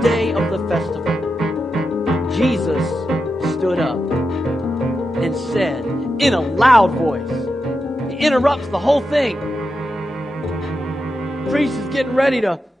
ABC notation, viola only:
X:1
M:6/8
L:1/8
Q:3/8=58
K:Fm
V:1 name="Viola"
A, A, A, A, A, A, | C C C C C C | B, B, B, B, B, B, | B, B, B, B, B, B, |
A,6 | C6 |]